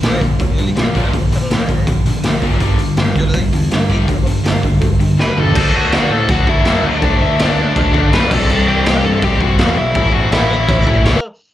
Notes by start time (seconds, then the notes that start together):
0.03 A#1 A#2 D3 F3, snare, open hi-hat
0.21 A#1 A#2 D3 F3, kick, open hi-hat
0.39 A#1 A#2 D3 F3, kick, open hi-hat
0.58 G2 A#2 D3 F3, open hi-hat
0.76 A#2 D3 F3, snare, open hi-hat
0.94 A#1 A#2 D3 F3 A#3, kick, open hi-hat
1.12 A#1 A#2 D3 F3, kick, open hi-hat
1.32 A#1 A#2 D3 F3, open hi-hat
1.50 A#1 A#2 D3 F3, snare, open hi-hat
1.69 A#1 A#2 D3 F3, kick, open hi-hat
1.87 A#1 A#2 D3 F3, kick, open hi-hat
2.06 A#1 A#2 D3 F3, open hi-hat
2.23 A#1 A#2 D3 F3, snare, open hi-hat
2.42 F#1 A#2 D3 F3 A#3, kick, open hi-hat
2.60 G1 G2 D3 G3, kick, open hi-hat
2.78 G1 G2 D3, open hi-hat
2.97 G1 G2 D3, snare, open hi-hat
3.15 G1 G2 D3, kick, open hi-hat
3.33 G1 G2 D3, kick, open hi-hat
3.53 E2 G2 D3, open hi-hat
3.71 G2 D3, snare, open hi-hat
3.89 G1 G2 D3 G3, kick, open hi-hat
4.08 G1 G2 D3, kick, open hi-hat
4.26 G1 G2 D3, open hi-hat
4.44 G1 G2 D3, snare, open hi-hat
4.63 G1 G2 D3, kick, open hi-hat
4.81 G1 G2 D3, kick, open hi-hat
4.99 G1 G2 D3, open hi-hat
5.17 G1 G2 D3 B4 B5, snare
5.36 G1 G2 D3 G3 A4 A5, floor tom
5.54 D2 D3 A3 D4 F#4, kick, crash
5.58 A4 A5
5.74 D2 F#4 F#5
5.92 D2 F#4 F#5, snare, crash
6.10 A2 A4 A5
6.28 D2 F#4 F#5, kick, crash
6.47 D3 A3 D4 E4 F#4 E5, kick
6.65 F#2 D3 A3 D4 F#4, snare, crash
6.84 D2 D4 D5
7.01 D2 D3 A3 D4 F#4, kick, crash
7.21 D2 E4 E5
7.39 D2 D4 D5, snare, crash
7.58 D2
7.76 D2, kick, crash
7.93 D3 A3 D4 F#4, kick
8.11 F#2 D3 A3 D4 F#4 B4 B5, snare, crash
8.30 C2 C3 E3 G3 C4 E4 A4 A5, kick, crash
8.49 C2 A4 A5, crash
8.68 C2 G4 G5
8.86 C2 G4 G5, snare, crash
9.04 G2 A4 A5
9.22 C2 C3 E3 G3 C4 E4 G4 G5, kick, crash
9.40 C3 E3 G3 C4 E4 F#4 F#5, kick
9.58 E2, snare, crash
9.77 B1 E4 E5
9.94 A1 A2 E3 A3 C#4 E4, kick, crash
10.13 A1 F#4 F#5
10.31 A1 E4 E5, snare, crash
10.49 A1
10.68 A1, kick, crash
10.86 A2 E3 A3 C#4 E4, kick
11.04 C#2 A2 E3 A3 C#4 E4 C#5 C#6, snare, crash